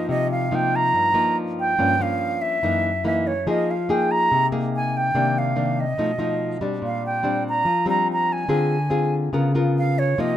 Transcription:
Already playing: nylon-string guitar F3 A#3 D#4
0.09 nylon-string guitar C3, flute D#5
0.32 flute F5
0.51 nylon-string guitar F3 A#3 D#4, flute G5
0.76 flute A#5
0.94 nylon-string guitar G2
1.14 nylon-string guitar F3 A#3 D#4
1.60 flute G5
1.79 nylon-string guitar G2 F3 A#3 C#4
2.00 nylon-string guitar F3 A#3 C#4, flute F5
2.42 flute E5
2.63 nylon-string guitar F#2 E3 A#3 D#4
3.04 nylon-string guitar E3 A#3 D#4, flute E5
3.27 flute C#5
3.47 nylon-string guitar F3 A#3 D#4 G#4, flute D#5
3.71 flute F5
3.89 nylon-string guitar A#3 D#4 G#4, flute G5
4.11 flute A#5
4.32 nylon-string guitar C3
4.52 nylon-string guitar A#3 D#4 G#4
4.76 flute G#5
4.97 flute G5
5.15 nylon-string guitar C3 D#3 A#3 D4
5.38 flute F5
5.56 nylon-string guitar D#3 A#3 D4
5.80 flute D#5
5.98 nylon-string guitar B2 F3 A3 D#4
6.18 nylon-string guitar F3 A3 D#4
6.61 nylon-string guitar G3 C4 D4
6.82 nylon-string guitar A#2
6.86 flute F5
7.06 flute G5
7.23 nylon-string guitar G3 C4 D4
7.49 flute A#5
7.65 nylon-string guitar F3
7.86 nylon-string guitar G3 C4 D4, flute A#5
8.13 flute A#5
8.32 flute G#5
8.49 nylon-string guitar D3 C4 F4 G#4
8.90 nylon-string guitar C4 F4 G#4
9.33 nylon-string guitar C#3 B3 F4 A#4
9.55 nylon-string guitar B3 F4 A#4
9.78 flute F5
9.99 flute C#5
10.18 nylon-string guitar C3 F3 A#3 D#4, flute D#5

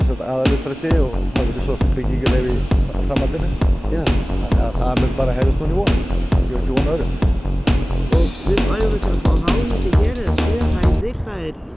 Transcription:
0.00 kick
0.45 kick, snare
0.91 analog synth bass F#1, kick
1.13 analog synth bass F#1
1.36 analog synth bass F#1, kick, snare
1.58 analog synth bass F#1
1.81 analog synth bass F#1, kick
2.03 analog synth bass G#1
2.26 analog synth bass F#1, kick, snare
2.49 analog synth bass F#1
2.71 analog synth bass F#1, kick
2.94 analog synth bass F#1
3.16 analog synth bass F#1, kick, snare
3.39 analog synth bass F#1
3.61 analog synth bass F#1, kick
3.84 analog synth bass G#1
4.07 analog synth bass F#1, kick, snare
4.29 analog synth bass F#1
4.52 analog synth bass F1, kick
4.74 analog synth bass F1
4.97 analog synth bass F1, kick, snare
5.19 analog synth bass F1
5.42 analog synth bass F1, kick
5.64 analog synth bass F#1
5.87 analog synth bass F1, kick, snare
6.10 analog synth bass F1
6.32 analog synth bass F1, kick
6.55 analog synth bass F1
6.77 analog synth bass F1, kick, snare
7.00 analog synth bass F1
7.22 analog synth bass F1, kick
7.45 analog synth bass F#1
7.67 analog synth bass F1, kick, snare
7.90 analog synth bass F1
8.12 analog synth bass F#1, kick, closed hi-hat, crash
8.24 closed hi-hat
8.35 closed hi-hat
8.46 analog synth bass F#1, closed hi-hat
8.57 analog synth bass F#1, snare, closed hi-hat
8.69 closed hi-hat
8.80 analog synth bass F#1, closed hi-hat
8.91 closed hi-hat
9.02 analog synth bass F#1, closed hi-hat
9.14 closed hi-hat
9.25 analog synth bass F#1, kick, closed hi-hat
9.36 closed hi-hat
9.48 analog synth bass F#1, snare, closed hi-hat
9.59 closed hi-hat
9.70 analog synth bass F#1, closed hi-hat
9.82 closed hi-hat
9.93 analog synth bass D#2, kick, closed hi-hat
10.05 closed hi-hat
10.15 closed hi-hat
10.27 analog synth bass D#2, closed hi-hat
10.38 analog synth bass D#2, snare, closed hi-hat
10.50 closed hi-hat
10.61 analog synth bass D#2, closed hi-hat
10.72 closed hi-hat
10.83 analog synth bass D#2, kick, closed hi-hat
10.94 closed hi-hat

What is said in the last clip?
aðalupprætti og það verður sótt um bygginguleif í framhaldinu. Já. Þannig að það mun bara hefjast núna í vor. Ég hef ekki vonað öðru. Og við æfum eftir að fá háhísi hér eða sjö hæðir, það er